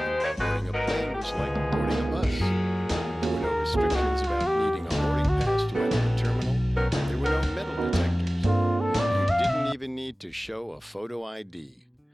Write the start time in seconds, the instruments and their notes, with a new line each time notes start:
Already playing: upright bass D#2, saxophone section G#3 D#4 G4 C5
0.20 saxophone section A#3 C#5, open hi-hat
0.24 saxophone section D#4 G4
0.37 upright bass G#1, saxophone section G#3 D#4 F#4 B4, open hi-hat
0.73 saxophone section F#3 B3 D#4 A#4
0.87 snare, closed hi-hat
1.14 saxophone section G4
1.21 saxophone section F3 B3 D#4 G#4, open hi-hat
1.38 upright bass C#2, mid tom
1.55 mid tom
1.71 grand piano G#3 B3 D#4 F4 A#4, mid tom
1.90 snare
2.23 upright bass D#2, kick, crash
2.39 upright bass F#2, saxophone section F#3 A#3 F4 G#4
2.89 upright bass E2, snare, hi-hat pedal, ride
3.22 grand piano A#3 C#4 F4 F#4 G#4, ride
3.40 upright bass D#2, trumpet A#4
3.73 grand piano A#3 C#4 F4 F#4 G#4, trumpet G#4, kick
3.90 upright bass C#2, snare, hi-hat pedal, ride
3.95 trumpet F#4
4.24 trumpet F4, ride
4.40 upright bass E2, ride
4.47 trumpet G4
4.78 trumpet B3
4.90 upright bass D2, snare, hi-hat pedal, ride
4.97 trumpet D4
5.24 kick, ride
5.29 trumpet F#4
5.40 upright bass A1, ride
5.46 trumpet G4
5.74 saxophone section G3 B3 C#4 A4, grand piano B3 C#4 E4 G4 A4, muted upright bass stroke
5.91 upright bass A#1, snare, hi-hat pedal, ride
6.25 ride
6.41 upright bass B1, ride
6.75 saxophone section D#3 B3 C#4 A#4
6.92 upright bass C#2, snare, hi-hat pedal, ride
7.24 saxophone section D#3 B3 C#4 A#4, ride
7.43 upright bass D#2, ride
7.77 grand piano B3 C#4 D#4 F#4 A#4
7.93 upright bass F2, snare, hi-hat pedal, ride
8.27 ride
8.43 upright bass G2, grand piano A#3 C4 D4 F4 A4, ride
8.47 trumpet F4
8.81 trumpet A4
8.94 upright bass A2, snare, hi-hat pedal, ride
9.00 trumpet D5
9.10 upright bass G2
9.27 upright bass F2, trumpet F5, ride
9.44 upright bass C3, ride
9.49 trumpet E5